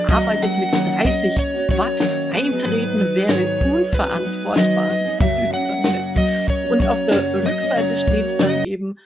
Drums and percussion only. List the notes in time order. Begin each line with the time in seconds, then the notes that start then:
0.09 kick, crash
0.27 shaker
0.41 shaker
0.58 shaker
0.73 snare, shaker
0.90 shaker
1.05 kick, shaker
1.22 shaker
1.36 kick, shaker
1.54 shaker
1.69 kick
1.86 shaker
2.00 snare, shaker
2.19 shaker
2.33 snare
2.50 shaker
2.65 shaker
2.83 shaker
3.14 shaker
3.29 snare, shaker
3.47 shaker
3.61 kick
3.78 shaker
3.93 kick, shaker
4.11 shaker
4.42 shaker
4.56 snare, shaker
4.75 shaker
4.89 snare, shaker
5.06 shaker
5.20 kick, shaker
5.38 shaker
5.69 shaker
5.84 snare, shaker
6.02 shaker
6.16 kick
6.33 shaker
6.48 kick, shaker
6.66 shaker
6.80 kick
6.97 shaker
7.11 snare, shaker
7.29 shaker
7.44 shaker
7.61 shaker
7.75 shaker
7.93 shaker
8.07 kick, shaker
8.25 shaker
8.39 snare, shaker
8.57 shaker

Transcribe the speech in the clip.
arbeitet mit 30 Watt, Eintreten wäre unverantwortbar. Das ist total nett. Und auf der Rückseite steht dann eben